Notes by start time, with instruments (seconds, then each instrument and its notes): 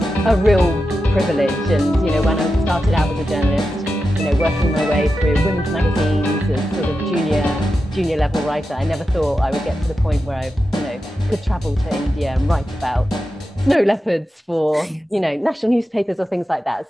0.01 reed electric piano E3, tonewheel organ G4, muted clean electric guitar stroke, snare, closed hi-hat
0.15 fingered electric bass E2, clean electric guitar G3 G#3 D4 G4 B4, reed electric piano G#3 D4 G4, snare
0.29 reed electric piano D4 G4, muted clean electric guitar stroke, kick, closed hi-hat
0.41 tonewheel organ G#4
0.45 fingered electric bass G1, clean electric guitar G#3, muted clean electric guitar stroke, kick, snare
0.58 fingered electric bass E1, clean electric guitar E3 G#3 D4 G4 B4, reed electric piano E3, kick, closed hi-hat
0.88 reed electric piano G#3 D4 G4, muted clean electric guitar stroke, closed hi-hat
1.05 fingered electric bass G1, clean electric guitar G3 G#3 D4 G4 B4, reed electric piano D4 G4, kick
1.19 reed electric piano E3, muted clean electric guitar stroke, snare, closed hi-hat
1.34 reed electric piano G#3 D4 G4, muted clean electric guitar stroke
1.48 clean electric guitar G#3 D4 G4 B4, reed electric piano D4 G4, tonewheel organ G#4, muted fingered electric bass stroke, snare, closed hi-hat
1.65 fingered electric bass G1, clean electric guitar G3, muted clean electric guitar stroke, snare
1.79 clean electric guitar G3, tonewheel organ E4, muted clean electric guitar stroke, closed hi-hat
1.94 reed electric piano G#3 D4 G4, muted clean electric guitar stroke, kick
2.07 fingered electric bass G#1, reed electric piano E3, clean electric guitar G#3 D4 G4 C#5, muted clean electric guitar stroke, open hi-hat
2.23 reed electric piano G#3 D4 G4, clean electric guitar G#3 D4 G4 C#5, kick, snare
2.37 reed electric piano E3, clean electric guitar G3, muted clean electric guitar stroke, snare, closed hi-hat
2.54 fingered electric bass E1, reed electric piano G#3 D4 G4, muted clean electric guitar stroke, kick
2.67 fingered electric bass E1, clean electric guitar G#3 D4 G4 C#5, muted clean electric guitar stroke, closed hi-hat
2.82 fingered electric bass G1, clean electric guitar G3, muted clean electric guitar stroke, kick, snare
2.97 fingered electric bass E1, reed electric piano E3, clean electric guitar E3 G#3 D4 G4 B4, kick, closed hi-hat
3.15 snare
3.27 reed electric piano G#3 D4 G4, muted clean electric guitar stroke, closed hi-hat
3.42 fingered electric bass G#1, clean electric guitar G3 G#3 D4 G4 C#5, kick
3.57 reed electric piano E3, muted clean electric guitar stroke, snare, closed hi-hat
3.72 reed electric piano G#3 D4 G4, muted clean electric guitar stroke
3.86 clean electric guitar G#3 D4 G4 B4, reed electric piano D4 G4, muted fingered electric bass stroke, closed hi-hat
4.02 fingered electric bass G1, clean electric guitar G3, muted clean electric guitar stroke, snare
4.16 clean electric guitar G3, tonewheel organ E5, closed hi-hat
4.32 reed electric piano G#3 D4 G4, muted fingered electric bass stroke, muted clean electric guitar stroke, kick, snare
4.40 tonewheel organ D5
4.45 fingered electric bass E1, reed electric piano E3, clean electric guitar G#3 D4 G4 B4, open hi-hat
4.59 clean electric guitar G#3, reed electric piano G#3, tonewheel organ D5, muted clean electric guitar stroke, kick
4.64 reed electric piano D4 G4
4.76 reed electric piano E3, tonewheel organ E5, muted clean electric guitar stroke, snare, closed hi-hat
4.91 fingered electric bass E2, clean electric guitar G3 G#3 D4 G4 B4, reed electric piano G#3 D4 G4, snare
4.98 tonewheel organ D5
5.06 reed electric piano D4 G4, muted clean electric guitar stroke, kick, closed hi-hat
5.17 tonewheel organ B4
5.21 fingered electric bass G1, clean electric guitar G#3, muted clean electric guitar stroke, kick
5.35 fingered electric bass E1, clean electric guitar E3 G#3 D4 G4 B4, reed electric piano E3, tonewheel organ B4, kick, closed hi-hat
5.58 tonewheel organ G4
5.65 reed electric piano G#3 D4 G4, muted clean electric guitar stroke, closed hi-hat
5.78 fingered electric bass G1, clean electric guitar G3 G#3 D4 G4 B4, tonewheel organ G#4, kick
5.95 fingered electric bass G1, reed electric piano E3, tonewheel organ G4, muted clean electric guitar stroke, snare, closed hi-hat
6.11 reed electric piano G#3 D4 G4, muted clean electric guitar stroke
6.24 clean electric guitar G#3 D4 G4 B4, reed electric piano D4 G4, tonewheel organ G#4, snare, closed hi-hat
6.40 fingered electric bass G#1, clean electric guitar G3, muted clean electric guitar stroke
6.53 clean electric guitar G3, muted clean electric guitar stroke, snare
6.71 reed electric piano G#3 D4 G4, muted fingered electric bass stroke, muted clean electric guitar stroke, snare
6.83 fingered electric bass E1, reed electric piano E3, clean electric guitar G#3 D4 G4 C#5, muted clean electric guitar stroke
6.99 clean electric guitar G#3 D4 G4 C#5, reed electric piano G#3 D4 G4
7.14 reed electric piano E3, clean electric guitar G3, muted clean electric guitar stroke, snare
7.30 fingered electric bass G#1, reed electric piano G#3 D4 G4, muted clean electric guitar stroke, snare
7.43 fingered electric bass E1, clean electric guitar G#3 D4 G4 C#5, reed electric piano D4 G4, muted clean electric guitar stroke, snare
7.58 fingered electric bass G1, clean electric guitar G3, muted clean electric guitar stroke, snare
7.73 fingered electric bass E1, kick, closed hi-hat
7.90 snare
8.03 closed hi-hat
8.19 fingered electric bass G#1, kick
8.34 snare, closed hi-hat
8.61 muted fingered electric bass stroke, closed hi-hat
8.77 fingered electric bass G1, snare
8.93 closed hi-hat
9.08 muted fingered electric bass stroke, kick, snare
9.22 fingered electric bass E1, closed hi-hat
9.38 kick
9.52 snare, closed hi-hat
9.68 fingered electric bass E2, snare
9.82 kick, closed hi-hat
9.98 fingered electric bass G1, kick
10.12 fingered electric bass E1, kick, closed hi-hat
10.42 closed hi-hat
10.57 fingered electric bass G1, kick
10.72 snare, closed hi-hat
11.01 muted fingered electric bass stroke, snare, closed hi-hat
11.16 fingered electric bass G1, snare
11.32 closed hi-hat
11.47 muted fingered electric bass stroke, kick
11.61 fingered electric bass G#1, closed hi-hat
11.77 kick, snare
11.91 snare, closed hi-hat
12.06 fingered electric bass E1, kick
12.20 fingered electric bass E1, closed hi-hat
12.36 fingered electric bass G1, kick, snare
12.50 fingered electric bass E1, kick, closed hi-hat
12.66 snare
12.80 closed hi-hat
12.96 fingered electric bass G#1, kick
13.11 snare, closed hi-hat
13.40 muted fingered electric bass stroke, closed hi-hat
13.55 fingered electric bass G1, snare
13.69 closed hi-hat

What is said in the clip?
a real privilege. And, you know, when I started out as a journalist, you know, working my way through women's magazines as sort of junior, junior level writer, I never thought I would get to the point where I, you know, could travel to India and write about snow leopards for, you know, national newspapers or things like that.